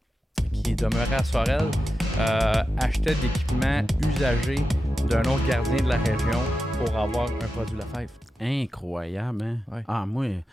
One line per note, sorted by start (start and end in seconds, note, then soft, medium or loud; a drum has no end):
0.38 0.47 G#1 loud
0.38 kick loud
0.38 closed hi-hat medium
0.51 0.61 G#1 medium
0.65 0.74 G#1 medium
0.65 closed hi-hat medium
0.78 0.88 G#1 medium
0.78 closed hi-hat medium
0.92 1.01 G#1 loud
0.92 snare loud
0.92 closed hi-hat medium
1.05 1.15 G#1 medium
1.05 closed hi-hat soft
1.19 kick loud
1.19 closed hi-hat medium
1.32 1.42 G#1 medium
1.32 closed hi-hat medium
1.46 1.55 G#1 loud
1.46 kick loud
1.46 closed hi-hat medium
1.59 1.69 G#2 medium
1.59 mid tom medium
1.73 1.83 G#1 medium
1.73 kick medium
1.73 closed hi-hat medium
1.86 1.96 G#1 medium
1.86 closed hi-hat medium
2.00 2.09 G#1 loud
2.00 snare loud
2.00 closed hi-hat medium
2.13 2.23 G#1 medium
2.13 mid tom medium
2.27 closed hi-hat medium
2.40 2.50 G#1 medium
2.40 closed hi-hat medium
2.54 2.64 G#1 loud
2.54 kick loud
2.54 closed hi-hat medium
2.67 2.77 G#1 medium
2.81 2.91 G#1 medium
2.81 closed hi-hat medium
2.94 3.04 G#1 medium
2.94 closed hi-hat medium
3.08 3.18 G#1 loud
3.08 snare loud
3.08 closed hi-hat medium
3.21 3.31 G#1 medium
3.21 closed hi-hat soft
3.35 kick loud
3.35 closed hi-hat medium
3.48 3.58 G#1 medium
3.48 closed hi-hat medium
3.48 mid tom medium
3.62 3.72 G#1 loud
3.62 kick loud
3.62 closed hi-hat medium
3.75 3.85 G#2 medium
3.89 3.99 G#1 loud
3.89 kick loud
3.89 closed hi-hat medium
4.02 4.12 G#1 medium
4.02 closed hi-hat medium
4.02 mid tom medium
4.16 4.26 G#1 medium
4.16 snare loud
4.16 closed hi-hat medium
4.29 4.39 G#1 medium
4.43 kick medium
4.43 closed hi-hat medium
4.56 4.66 G#1 medium
4.56 closed hi-hat medium
4.56 mid tom medium
4.70 4.80 C#2 loud
4.70 8.99 E4 medium
4.70 8.99 G#4 medium
4.70 8.99 C#5 medium
4.70 kick loud
4.70 closed hi-hat medium
4.83 4.93 C#2 medium
4.97 5.07 C#2 medium
4.97 closed hi-hat medium
5.11 5.20 C#2 medium
5.11 closed hi-hat medium
5.24 5.34 C#2 loud
5.24 snare loud
5.24 closed hi-hat medium
5.37 5.47 C#2 medium
5.37 closed hi-hat soft
5.51 kick loud
5.51 closed hi-hat medium
5.65 5.74 C#2 medium
5.65 closed hi-hat medium
5.78 5.88 C#2 loud
5.78 kick loud
5.78 closed hi-hat medium
5.92 6.01 G#1 medium
5.92 mid tom medium
6.05 6.15 C#2 loud
6.05 kick medium
6.05 closed hi-hat medium
6.19 6.28 C#2 medium
6.19 closed hi-hat medium
6.32 6.42 C#2 loud
6.32 snare loud
6.32 closed hi-hat medium
6.46 6.55 C#2 medium
6.46 mid tom medium
6.60 closed hi-hat medium
6.73 6.83 C#2 medium
6.73 closed hi-hat medium
6.86 6.96 C#2 loud
6.86 kick loud
6.86 closed hi-hat medium
7.00 7.10 C#2 medium
7.13 7.23 C#2 loud
7.13 closed hi-hat medium
7.27 7.37 C#2 medium
7.27 closed hi-hat medium
7.41 7.50 C#2 loud
7.41 snare loud
7.41 closed hi-hat medium
7.54 7.64 C#2 medium
7.54 snare soft
7.54 closed hi-hat soft
7.68 kick loud
7.68 closed hi-hat medium
7.81 7.91 C#2 medium
7.81 closed hi-hat soft
7.81 mid tom medium
7.95 8.04 C#2 loud
7.95 kick loud
7.95 closed hi-hat medium
8.08 8.18 G#1 medium
8.08 closed hi-hat soft
8.22 8.31 C#2 loud
8.22 kick loud
8.22 closed hi-hat medium
8.35 8.45 C#2 medium
8.35 closed hi-hat soft
8.35 mid tom medium
8.49 8.58 C#2 loud
8.49 snare loud
8.49 closed hi-hat medium
8.62 8.72 C#2 medium
8.76 kick medium
8.76 closed hi-hat medium
8.89 8.99 G#1 medium
8.89 closed hi-hat medium
8.89 mid tom medium